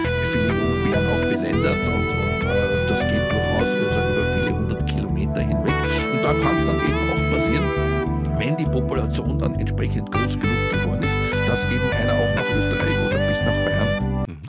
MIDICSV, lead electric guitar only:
0, 0, Header, 1, 2, 480
1, 0, Start_track
1, 0, Tempo, 594059
1, 34, Time_signature, 4, 2, 24, 8
1, 11515, End_track
2, 0, Start_track
2, 0, Title_t, "Lead electric guitar"
2, 0, Program_c, 0, 29
2, 36, Note_on_c, 0, 71, 93
2, 396, Note_on_c, 0, 67, 85
2, 406, Note_off_c, 0, 71, 0
2, 730, Note_off_c, 0, 67, 0
2, 756, Note_on_c, 0, 71, 89
2, 986, Note_off_c, 0, 71, 0
2, 995, Note_on_c, 0, 71, 99
2, 1060, Note_off_c, 0, 71, 0
2, 1236, Note_on_c, 0, 69, 89
2, 1951, Note_off_c, 0, 69, 0
2, 1954, Note_on_c, 0, 71, 102
2, 2431, Note_off_c, 0, 71, 0
2, 2434, Note_on_c, 0, 74, 105
2, 2663, Note_off_c, 0, 74, 0
2, 2672, Note_on_c, 0, 74, 98
2, 2897, Note_off_c, 0, 74, 0
2, 2913, Note_on_c, 0, 71, 94
2, 3601, Note_off_c, 0, 71, 0
2, 4595, Note_on_c, 0, 66, 89
2, 4716, Note_on_c, 0, 71, 99
2, 4718, Note_off_c, 0, 66, 0
2, 4834, Note_off_c, 0, 71, 0
2, 4834, Note_on_c, 0, 69, 102
2, 5194, Note_on_c, 0, 67, 93
2, 5205, Note_off_c, 0, 69, 0
2, 5552, Note_on_c, 0, 69, 91
2, 5565, Note_off_c, 0, 67, 0
2, 6191, Note_off_c, 0, 69, 0
2, 6191, Note_on_c, 0, 67, 91
2, 6481, Note_off_c, 0, 67, 0
2, 8197, Note_on_c, 0, 67, 84
2, 8261, Note_off_c, 0, 67, 0
2, 8435, Note_on_c, 0, 69, 84
2, 8672, Note_off_c, 0, 69, 0
2, 8675, Note_on_c, 0, 71, 98
2, 8740, Note_off_c, 0, 71, 0
2, 8914, Note_on_c, 0, 69, 82
2, 9152, Note_off_c, 0, 69, 0
2, 9155, Note_on_c, 0, 71, 93
2, 9634, Note_on_c, 0, 74, 112
2, 9649, Note_off_c, 0, 71, 0
2, 9995, Note_on_c, 0, 71, 96
2, 10005, Note_off_c, 0, 74, 0
2, 10344, Note_off_c, 0, 71, 0
2, 10353, Note_on_c, 0, 71, 91
2, 10593, Note_on_c, 0, 74, 92
2, 10601, Note_off_c, 0, 71, 0
2, 11281, Note_off_c, 0, 74, 0
2, 11515, End_track
0, 0, End_of_file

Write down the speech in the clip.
viele Jungbären auch besendet und, und äh, das geht durchaus also über viele hundert Kilometer hinweg. Und da kann es dann eben auch passieren, wenn die Population dann entsprechend groß genug geworden ist, dass eben einer auch nach Österreich oder bis nach Bayern mhm.